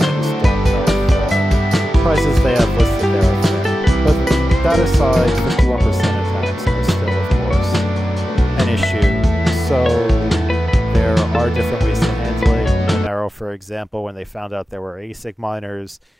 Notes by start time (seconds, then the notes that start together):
Already playing: D3 E4 F#4 D5 F#5 E6
0.00 D3 F#3 A3 D4 E4 F#4 A4 C5, snare, closed hi-hat, tambourine
0.13 A3 D4 E4 A4
0.22 A3 D4 E4 F#4 A4, closed hi-hat
0.43 G1 G2 D3 G3 B3 D4 G4 A4 B4 G5 B5, kick, closed hi-hat, tambourine
0.65 G3 B3 D4 G4 B4, kick, closed hi-hat, tambourine
0.76 D4 G4 A4
0.87 G1 G3 B3 D4 G4 A4 D5, snare, closed hi-hat, tambourine
1.09 G2 D3 G3 B3 D4 G4 A4 D5, kick, closed hi-hat, tambourine
1.18 D4 G4 A4
1.29 G2 G3 B3 E5, closed hi-hat, tambourine
1.33 D4 G4
1.40 D4 G4 A4
1.50 B3 D4 G4 A4, kick, closed hi-hat, tambourine
1.55 G3
1.71 G2 D3 G3 B3 D4 G4 A4, snare, closed hi-hat, tambourine
1.83 D4 G4 A4
1.94 G1 G3 B3 E4 G4 B4 E5 B5, kick, closed hi-hat
2.14 G3 B3 E4 B4, closed hi-hat, tambourine
2.18 G4 B4
2.35 G4, kick, closed hi-hat, tambourine
2.39 B3 E4
2.48 E4 G4 B4 C5
2.56 G1, snare, closed hi-hat, tambourine
2.60 G3 B3 E4 G4 B4
2.78 G3 B3 E4 G4 B4 D5, kick, closed hi-hat, tambourine
2.91 snare
2.99 G2 G3 B3, closed hi-hat, tambourine
3.03 E4 G4
3.12 E4 G4 B4
3.21 G3 E4 G4, kick, closed hi-hat, tambourine
3.25 B3 B4
3.33 E4 G4 B4
3.43 G3 B3 E4 G4 B4, snare, closed hi-hat, tambourine
3.55 E4 G4 B4, snare
3.64 G3 E4 G4 A4, closed hi-hat, tambourine
3.68 B3 B4
3.84 C2 C3 E3 G3 C4 G4 B4, kick, closed hi-hat, tambourine
3.88 C4 E4 G4 G5
4.07 G3 E4 G4, kick, closed hi-hat, tambourine
4.19 G3 C4 E4 C5
4.27 C2 C3 E3 B4, snare, closed hi-hat, tambourine
4.31 G3 C4 E4 G4 C5
4.49 C3 E3 G3 C4 G4 C5, kick, closed hi-hat, tambourine
4.54 E4 C5
4.63 G3 C4 E4 C5
4.70 F#1 F#2 C#3 F#3 A#3 C#4 E4 F#4 A#4 F#5 E6, closed hi-hat, tambourine
4.75 E3 F#4 A#4
4.84 C#4 E4 A#4
4.93 A#3 C#4 E4 F#4 A#4, kick, closed hi-hat, tambourine
4.99 E3
5.13 F#2 C#3 F#3 A#3 E4, high tom, tambourine
5.17 E3 C#4 F#4 A#4
5.27 C#4 E4 A#4, snare
5.35 A#3 F#4, mid tom, tambourine
5.39 E3 C#4 E4 A#4
5.49 snare
5.59 B1 B2 F#3 A3 D4 F#4 B4, kick, closed hi-hat
5.78 F#2 A4 C#5, kick, closed hi-hat
5.92 A3 D4 F#4 B4
6.00 B2 F#3 A3 D4 F#4 A4 B4, snare, closed hi-hat
6.13 A3 D4 F#4 B4
6.22 F#3 A3 D4 F#4 B4, closed hi-hat
6.43 A3 B4, closed hi-hat
6.57 A3 D4 F#4 B4
6.67 B1 A3 D4 F#4 B4, kick, closed hi-hat
6.76 A3 D4 F#4 B4
6.86 F#2 B2 F#3 A3 D4 F#4 B4, snare, closed hi-hat
7.08 A3 D4 F#4 B4, closed hi-hat
7.28 B1 B2 F#3 A3 D4 F#4 B4, kick, closed hi-hat
7.33 B2
7.51 F#2 A4 D5, kick, closed hi-hat
7.63 A3 D4 F#4 B4
7.71 B2 F#3 A3 D4 F#4 B4, snare, closed hi-hat
7.83 A3 D4 F#4 B4
7.95 F#3 A3 D4 F#4 B4, closed hi-hat
8.16 A3, closed hi-hat
8.27 A3 D4 F#4 B4
8.36 B1 A3 D4 F#4 B4, kick, closed hi-hat
8.48 A3 D4 F#4 B4
8.58 F#2 B2 F#3 A3 D4 F#4 B4, snare, closed hi-hat
8.79 A3 D4 F#4 B4, closed hi-hat
8.83 E5
9.02 A1 A2 E3 A3 E4 A4 B4 E5, kick, closed hi-hat
9.24 E2 A4, kick, closed hi-hat
9.34 A3 E4 A4 B4
9.44 A2 E3 A3 B3 E4 A4 B4, snare, closed hi-hat
9.56 A3 E4 A4 B4
9.65 E3 A3 E4 A4 B4, closed hi-hat
9.86 A3 C#5, closed hi-hat
9.98 A3 E4 A4 B4
10.09 A1 A3 B3 E4 A4 B4, kick, closed hi-hat
10.21 A3 E4 A4 B4
10.30 E2 A2 E3 A3 E4 A4 B4, snare, closed hi-hat
10.50 A3 B3 E4 A4 B4, closed hi-hat
10.68 B4
10.73 A1 A2 E3 A3 E4 A4 B4, kick, closed hi-hat
10.95 E2 A4, kick, closed hi-hat
11.07 A3 E4 A4 B4
11.16 A2 E3 A3 B3 E4 A4 B4, snare, closed hi-hat
11.35 E3 A3 E4 A4 B4
11.39 closed hi-hat
11.56 A3 B4, closed hi-hat
11.71 A3 E4 A4 B4
11.80 A1 A3 B3 E4 A4 B4, kick, closed hi-hat
11.92 A3 E4 A4 B4
12.01 A#1 A2 E3 A3 E4 A4 B4, snare, closed hi-hat
12.24 A3 B3 E4 A4 B4, closed hi-hat
12.43 B1 B2 F#3 A3 D4 B4, kick, closed hi-hat
12.47 F#4 B4
12.66 F#2 F#4 C#5, kick, closed hi-hat
12.78 A3 D4 F#4 B4
12.88 B2 D4 A4, snare, closed hi-hat
12.92 F#3 A3 D4 F#4 B4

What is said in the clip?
I just don't know if the prices they have listed there are fair. But that aside, 51% attacks are still, of course, an issue. So there are different ways to handle it. Monero, for example, when they found out there were ASIC miners,